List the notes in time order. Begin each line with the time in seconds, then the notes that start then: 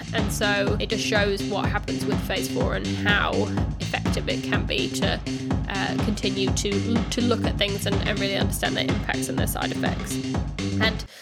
0.08 A1, closed hi-hat
0.18 D2, kick, snare, closed hi-hat
0.32 closed hi-hat
0.43 C3, open hi-hat
0.56 C3, closed hi-hat
0.67 C2, kick, closed hi-hat
0.80 closed hi-hat
0.91 C3, open hi-hat
1.05 C3, closed hi-hat
1.15 C2, kick, snare, closed hi-hat
1.29 closed hi-hat
1.39 C3, open hi-hat
1.53 C3, closed hi-hat
1.64 C2, kick, closed hi-hat
1.77 muted fingered electric bass stroke, closed hi-hat
1.88 C3, open hi-hat
2.01 C3, snare, closed hi-hat
2.12 C2, kick, snare, closed hi-hat
2.26 closed hi-hat
2.36 C3, open hi-hat
2.49 C3, open hi-hat
2.60 G1, kick, closed hi-hat
2.74 closed hi-hat
2.85 G2, open hi-hat
2.98 G2, closed hi-hat
3.09 G1, kick, snare, closed hi-hat
3.22 closed hi-hat
3.33 G2, open hi-hat
3.46 G2, closed hi-hat
3.57 D2, kick, closed hi-hat
3.71 closed hi-hat
3.81 A1, open hi-hat
3.95 A1, closed hi-hat
4.05 D2, kick, snare, closed hi-hat
4.19 closed hi-hat
4.30 C3, open hi-hat
4.43 C3, closed hi-hat
4.54 C2, kick, closed hi-hat
4.68 closed hi-hat
4.78 C3, open hi-hat
4.91 C3, closed hi-hat
5.02 C2, kick, snare, closed hi-hat
5.15 closed hi-hat
5.26 C3, open hi-hat
5.40 C3, closed hi-hat
5.51 C2, kick, closed hi-hat
5.64 muted fingered electric bass stroke, closed hi-hat
5.75 C3, open hi-hat
5.88 C3, snare, closed hi-hat
5.99 C2, kick, snare, closed hi-hat
6.12 closed hi-hat
6.23 C3, open hi-hat
6.37 C3, open hi-hat
6.47 G1, kick, closed hi-hat
6.61 closed hi-hat
6.72 G2, cross-stick, open hi-hat
6.85 G2, closed hi-hat
6.96 G1, kick, cross-stick, snare, closed hi-hat
7.09 closed hi-hat
7.20 G2, open hi-hat
7.33 G2, closed hi-hat
7.44 D2, kick, closed hi-hat
7.57 closed hi-hat
7.68 A1, open hi-hat
7.82 A1, closed hi-hat
7.92 D2, kick, snare, closed hi-hat
8.06 cross-stick, closed hi-hat
8.17 C3, open hi-hat
8.30 C3, closed hi-hat
8.41 C2, kick, closed hi-hat
8.54 closed hi-hat
8.65 C3, cross-stick, open hi-hat
8.79 C3, closed hi-hat
8.89 C2, kick, cross-stick, snare, closed hi-hat
9.03 closed hi-hat
9.14 C3, open hi-hat
9.27 C3, closed hi-hat
9.38 C2, kick, closed hi-hat
9.51 closed hi-hat
9.62 C3, open hi-hat
9.75 C3, snare, closed hi-hat
9.86 C2, kick, snare, closed hi-hat
9.99 cross-stick, closed hi-hat
10.10 C3, open hi-hat
10.24 C3, open hi-hat
10.34 G1, kick, closed hi-hat
10.48 closed hi-hat
10.59 G2, cross-stick, open hi-hat
10.72 G2, closed hi-hat
10.83 G1, kick, cross-stick, snare, closed hi-hat
10.97 closed hi-hat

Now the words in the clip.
And so it just shows what happens with phase four and how effective it can be to uh, continue to to look at things and, and really understand their impacts and their side effects. And